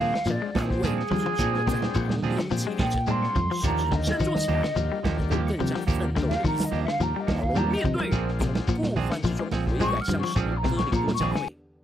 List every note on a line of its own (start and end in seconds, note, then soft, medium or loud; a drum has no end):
0.00 0.11 A#2 medium
0.00 0.14 F3 medium
0.00 0.14 C4 medium
0.00 0.14 D4 medium
0.00 0.13 G#4 medium
0.00 0.32 F5 loud
0.00 open hi-hat medium
0.00 shekere soft
0.14 muted clean electric guitar stroke soft
0.14 snare medium
0.14 ride bell medium
0.14 claves medium
0.25 0.39 A#2 loud
0.25 0.37 F3 loud
0.25 0.50 G#3 medium
0.25 0.51 C4 medium
0.25 0.51 D4 medium
0.25 0.51 F4 medium
0.25 ride bell medium
0.25 shekere loud
0.30 0.60 D5 loud
0.42 0.61 G#3 medium
0.42 muted clean electric guitar stroke soft
0.55 1.02 A#2 medium
0.55 0.70 C4 medium
0.55 0.70 D4 medium
0.55 0.70 G#4 medium
0.55 0.86 C5 medium
0.55 muted clean electric guitar stroke medium
0.55 kick medium
0.55 snare medium
0.55 ride bell soft
0.55 high conga medium
0.55 claves medium
0.55 shekere soft
0.69 0.93 G#3 medium
0.69 0.93 C4 medium
0.69 0.94 D4 medium
0.69 0.94 G4 medium
0.69 muted clean electric guitar stroke soft
0.69 kick medium
0.69 snare soft
0.83 1.01 F3 medium
0.83 1.01 C4 medium
0.83 1.01 D4 medium
0.83 1.01 G#4 medium
0.83 2.48 G#4 loud
0.83 ride bell medium
0.83 high conga medium
0.83 low conga medium
0.83 shekere loud
0.98 snare soft
0.98 claves medium
1.10 1.21 F3 medium
1.10 1.23 G3 medium
1.10 1.35 G#3 medium
1.10 1.35 C4 medium
1.10 1.36 D4 medium
1.10 1.36 F4 medium
1.10 muted clean electric guitar stroke soft
1.10 ride bell medium
1.10 low conga loud
1.10 shekere soft
1.26 1.35 F3 medium
1.26 muted clean electric guitar stroke medium
1.26 ride bell medium
1.39 1.86 A#2 loud
1.39 1.57 F3 medium
1.39 1.57 C4 medium
1.39 1.57 D4 medium
1.39 1.57 G#4 medium
1.39 kick medium
1.39 ride bell soft
1.39 high conga soft
1.39 claves medium
1.39 shekere medium
1.53 1.61 G#3 loud
1.53 1.61 C4 medium
1.53 1.61 D4 medium
1.53 1.62 F4 loud
1.53 snare soft
1.66 1.86 C3 medium
1.66 2.15 G#3 loud
1.66 2.16 C4 loud
1.66 2.16 D4 medium
1.66 2.16 G5 loud
1.66 muted clean electric guitar stroke soft
1.66 kick medium
1.66 snare medium
1.66 ride bell medium
1.66 shekere soft
1.82 snare medium
1.82 ride bell medium
1.82 high conga loud
1.95 2.19 A#2 loud
1.95 2.14 F3 medium
1.95 muted clean electric guitar stroke soft
1.95 kick medium
1.95 ride bell medium
1.95 high conga soft
1.95 claves medium
1.95 shekere medium
2.09 muted clean electric guitar stroke medium
2.09 snare medium
2.09 high conga medium
2.23 2.36 A#2 medium
2.23 2.38 F3 medium
2.23 2.38 C4 medium
2.23 2.38 D4 loud
2.23 2.38 G#4 loud
2.23 open hi-hat medium
2.23 low conga medium
2.23 shekere soft
2.38 2.47 D3 medium
2.38 muted clean electric guitar stroke medium
2.38 snare medium
2.38 claves medium
2.50 2.64 A#2 loud
2.50 2.61 F3 medium
2.50 2.83 G#3 medium
2.50 2.83 C4 medium
2.50 2.84 D4 medium
2.50 2.84 G4 loud
2.50 ride bell medium
2.50 high conga soft
2.50 shekere medium
2.67 2.85 G#3 medium
2.67 muted clean electric guitar stroke medium
2.79 3.26 A#2 loud
2.79 2.95 F3 medium
2.79 2.94 C4 medium
2.79 2.94 D4 medium
2.79 2.93 G#4 medium
2.79 3.12 G5 loud
2.79 kick medium
2.79 snare medium
2.79 ride bell medium
2.79 high conga loud
2.79 claves medium
2.79 shekere soft
2.94 muted clean electric guitar stroke soft
2.94 kick medium
2.94 snare soft
3.07 3.39 G#3 medium
3.07 3.27 G#3 medium
3.07 3.40 C4 medium
3.07 3.25 C4 medium
3.07 3.40 D4 medium
3.07 3.25 D4 medium
3.07 3.40 F4 medium
3.07 3.63 C6 loud
3.07 muted clean electric guitar stroke medium
3.07 ride bell medium
3.07 high conga medium
3.07 shekere medium
3.22 snare soft
3.22 claves medium
3.35 3.48 F2 medium
3.35 3.46 F3 medium
3.35 muted clean electric guitar stroke soft
3.35 kick medium
3.35 ride bell medium
3.35 high conga medium
3.35 low conga medium
3.35 shekere soft
3.51 3.60 F3 medium
3.51 muted clean electric guitar stroke medium
3.51 snare soft
3.61 4.11 D#2 loud
3.61 4.28 D3 medium
3.61 3.81 F3 medium
3.61 4.27 G3 medium
3.61 4.27 A#3 medium
3.61 3.82 A#3 medium
3.61 3.82 D4 loud
3.61 4.28 F4 medium
3.61 3.82 G4 medium
3.61 kick loud
3.61 ride bell medium
3.61 high conga soft
3.61 claves medium
3.61 shekere loud
3.66 3.96 A#5 loud
3.79 snare soft
3.91 4.11 D3 medium
3.91 5.57 D#5 loud
3.91 muted clean electric guitar stroke soft
3.91 kick medium
3.91 snare medium
3.91 ride bell medium
3.91 low conga medium
3.91 shekere soft
4.07 snare medium
4.07 ride bell medium
4.07 high conga loud
4.20 4.43 D#3 loud
4.20 4.39 F3 medium
4.20 muted clean electric guitar stroke soft
4.20 kick medium
4.20 ride bell medium
4.20 high conga soft
4.20 claves medium
4.20 shekere loud
4.35 muted clean electric guitar stroke soft
4.35 snare medium
4.35 high conga medium
4.48 4.61 D#2 medium
4.48 4.63 F3 medium
4.48 4.63 A#3 medium
4.48 4.62 D4 medium
4.48 4.62 G4 loud
4.48 open hi-hat medium
4.48 low conga medium
4.48 shekere soft
4.63 4.72 D3 medium
4.63 muted clean electric guitar stroke medium
4.63 snare medium
4.63 ride bell medium
4.63 claves medium
4.74 4.89 D#2 loud
4.74 4.86 F3 medium
4.74 4.99 G3 medium
4.74 5.00 A#3 medium
4.74 4.99 D4 medium
4.74 5.00 F4 loud
4.74 ride bell medium
4.74 high conga soft
4.74 shekere loud
4.91 5.10 G3 medium
4.91 muted clean electric guitar stroke medium
5.03 5.51 D#2 medium
5.03 5.18 F3 medium
5.03 5.18 A#3 medium
5.03 5.18 D4 medium
5.03 5.17 G4 medium
5.03 kick medium
5.03 snare medium
5.03 ride bell medium
5.03 high conga loud
5.03 claves medium
5.03 shekere soft
5.16 5.41 G3 loud
5.16 5.42 A#3 medium
5.16 5.42 D4 medium
5.16 5.42 F4 loud
5.16 muted clean electric guitar stroke medium
5.16 kick medium
5.16 snare soft
5.31 5.49 F3 medium
5.31 5.51 G3 medium
5.31 5.49 A#3 medium
5.31 5.49 G4 loud
5.31 muted clean electric guitar stroke loud
5.31 ride bell medium
5.31 high conga medium
5.31 shekere loud
5.47 snare soft
5.47 claves medium
5.58 5.72 C3 medium
5.58 5.70 F3 medium
5.58 5.83 G3 medium
5.58 5.84 A#3 medium
5.58 5.84 D4 medium
5.58 5.84 G4 loud
5.58 muted clean electric guitar stroke soft
5.58 ride bell medium
5.58 high conga medium
5.58 low conga medium
5.58 shekere soft
5.74 5.84 F3 medium
5.74 muted clean electric guitar stroke medium
5.74 snare soft
5.74 ride bell medium
5.87 6.35 D#2 loud
5.87 6.05 F3 loud
5.87 6.05 A#3 medium
5.87 6.05 D4 medium
5.87 6.05 G4 loud
5.87 kick medium
5.87 ride bell medium
5.87 high conga soft
5.87 claves medium
5.87 shekere loud
6.01 6.10 G3 loud
6.01 6.10 A#3 medium
6.01 6.10 D4 medium
6.01 6.11 F4 loud
6.15 6.35 D3 medium
6.15 6.64 G3 medium
6.15 6.64 A#3 medium
6.15 6.64 D4 medium
6.15 6.65 F4 loud
6.15 muted clean electric guitar stroke soft
6.15 kick medium
6.15 snare medium
6.15 ride bell medium
6.15 shekere soft
6.28 6.45 F5 loud
6.28 snare medium
6.28 ride bell medium
6.28 high conga loud
6.43 6.68 D#3 loud
6.43 6.63 F3 medium
6.43 6.66 A#5 loud
6.43 muted clean electric guitar stroke soft
6.43 kick medium
6.43 ride bell soft
6.43 claves medium
6.43 shekere medium
6.58 muted clean electric guitar stroke soft
6.58 snare medium
6.58 high conga medium
6.64 6.82 D#5 medium
6.71 6.84 D#2 medium
6.71 6.86 F3 medium
6.71 6.86 A#3 medium
6.71 6.86 D4 medium
6.71 6.85 G4 medium
6.71 open hi-hat medium
6.71 low conga medium
6.71 shekere soft
6.83 7.04 F5 loud
6.83 muted clean electric guitar stroke soft
6.83 claves medium
6.88 6.97 D3 medium
6.88 snare medium
6.99 7.13 D#2 loud
6.99 7.10 F3 medium
6.99 7.32 G3 medium
6.99 7.32 A#3 medium
6.99 7.32 D4 medium
6.99 7.33 F4 medium
6.99 7.21 A#5 loud
6.99 ride bell medium
6.99 high conga soft
6.99 shekere medium
7.15 7.35 G3 medium
7.15 muted clean electric guitar stroke soft
7.20 7.37 D#5 medium
7.27 7.75 D#2 loud
7.27 7.42 F3 medium
7.27 7.42 A#3 medium
7.27 7.41 D4 medium
7.27 muted clean electric guitar stroke medium
7.27 kick medium
7.27 snare medium
7.27 ride bell medium
7.27 high conga loud
7.27 claves medium
7.27 shekere soft
7.38 7.59 F5 loud
7.42 muted clean electric guitar stroke soft
7.42 kick medium
7.55 7.73 F3 medium
7.55 7.88 G3 medium
7.55 7.75 G3 medium
7.55 7.88 A#3 medium
7.55 7.73 A#3 medium
7.55 7.88 D4 medium
7.55 7.73 D4 medium
7.55 7.74 G4 medium
7.55 7.88 G4 medium
7.55 7.74 A#5 loud
7.55 ride bell medium
7.55 high conga loud
7.55 shekere loud
7.71 snare soft
7.71 claves medium
7.75 7.96 D#5 medium
7.83 7.97 C3 medium
7.83 7.95 F3 medium
7.83 muted clean electric guitar stroke soft
7.83 kick medium
7.83 ride bell medium
7.83 low conga medium
7.83 shekere soft
7.95 8.48 A#4 loud
7.99 8.08 F3 medium
7.99 muted clean electric guitar stroke soft
7.99 high conga medium
8.11 8.59 A#1 loud
8.11 8.30 F3 medium
8.11 8.76 G#3 medium
8.11 8.76 C4 medium
8.11 8.30 C4 medium
8.11 8.77 D4 medium
8.11 8.30 D4 medium
8.11 8.77 F4 medium
8.11 8.30 G#4 loud
8.11 kick medium
8.11 snare soft
8.11 ride bell medium
8.11 high conga soft
8.11 claves medium
8.11 shekere medium
8.28 snare soft
8.40 8.59 C3 medium
8.40 muted clean electric guitar stroke soft
8.40 kick medium
8.40 snare medium
8.40 ride bell medium
8.40 shekere soft
8.55 snare medium
8.55 ride bell medium
8.55 high conga loud
8.67 8.92 A#2 loud
8.67 8.87 F3 medium
8.67 muted clean electric guitar stroke soft
8.67 kick medium
8.67 ride bell medium
8.67 claves medium
8.67 shekere medium
8.83 muted clean electric guitar stroke medium
8.83 snare medium
8.83 high conga medium
8.95 9.08 A#1 medium
8.95 9.10 C4 loud
8.95 9.10 D4 loud
8.95 9.10 G#4 loud
8.95 open hi-hat medium
8.95 low conga medium
8.95 shekere soft
9.11 9.20 D3 medium
9.11 snare medium
9.11 ride bell medium
9.11 claves medium
9.23 9.36 A#1 loud
9.23 9.35 F3 medium
9.23 9.48 G#3 medium
9.23 9.48 C4 medium
9.23 9.48 D4 medium
9.23 9.49 F4 loud
9.23 ride bell medium
9.23 high conga soft
9.23 shekere loud
9.39 9.58 G#3 medium
9.39 muted clean electric guitar stroke soft
9.51 9.99 A#1 loud
9.51 9.67 F3 medium
9.51 9.65 C4 medium
9.51 9.65 G#4 medium
9.51 muted clean electric guitar stroke medium
9.51 kick medium
9.51 snare medium
9.51 ride bell medium
9.51 high conga medium
9.51 claves medium
9.51 shekere soft
9.66 9.90 G#3 medium
9.66 9.91 C4 medium
9.66 9.91 D4 medium
9.66 9.91 G4 medium
9.66 muted clean electric guitar stroke soft
9.66 kick medium
9.66 snare soft
9.79 9.97 F3 medium
9.79 9.99 G#3 medium
9.79 9.97 C4 medium
9.79 9.98 D4 medium
9.79 9.98 G#4 loud
9.79 10.02 C#6 loud
9.79 ride bell medium
9.79 high conga loud
9.79 shekere medium
9.95 claves medium
10.01 10.18 F6 medium
10.07 10.21 G2 medium
10.07 10.19 F3 medium
10.07 10.32 G#3 medium
10.07 10.32 C4 medium
10.07 10.33 D4 medium
10.07 10.33 F4 medium
10.07 muted clean electric guitar stroke soft
10.07 ride bell medium
10.07 high conga medium
10.07 low conga medium
10.07 shekere soft
10.19 10.40 C#6 medium
10.19 muted clean electric guitar stroke medium
10.23 10.32 F3 medium
10.23 ride bell medium
10.35 10.83 A#1 loud
10.35 10.53 F3 medium
10.35 10.54 C4 medium
10.35 10.54 D4 medium
10.35 10.54 G#4 medium
10.35 10.58 F6 loud
10.35 kick medium
10.35 ride bell soft
10.35 high conga soft
10.35 claves medium
10.35 shekere loud
10.50 10.58 G#3 medium
10.50 10.59 C4 medium
10.50 10.59 D4 medium
10.50 10.59 F4 medium
10.57 10.74 A#5 loud
10.63 10.84 C3 medium
10.63 11.12 G#3 medium
10.63 11.12 C4 medium
10.63 11.12 D4 medium
10.63 11.13 F4 medium
10.63 muted clean electric guitar stroke soft
10.63 kick medium
10.63 snare medium
10.63 ride bell medium
10.63 shekere soft
10.76 10.93 C#6 medium
10.76 snare medium
10.76 ride bell medium
10.76 high conga loud
10.91 11.16 A#2 loud
10.91 11.12 F3 medium
10.91 11.11 A#5 loud
10.91 muted clean electric guitar stroke soft
10.91 kick medium
10.91 ride bell medium
10.91 claves medium
10.91 shekere medium
11.07 muted clean electric guitar stroke soft
11.07 snare medium
11.07 high conga medium
11.13 11.33 C#6 loud
11.20 11.32 A#1 medium
11.20 11.35 F3 medium
11.20 11.35 C4 medium
11.20 11.34 D4 medium
11.20 11.34 G#4 medium
11.20 open hi-hat medium
11.20 low conga medium
11.20 shekere soft
11.31 11.48 G#5 medium
11.31 muted clean electric guitar stroke soft
11.35 11.44 D3 medium
11.35 snare medium
11.35 claves medium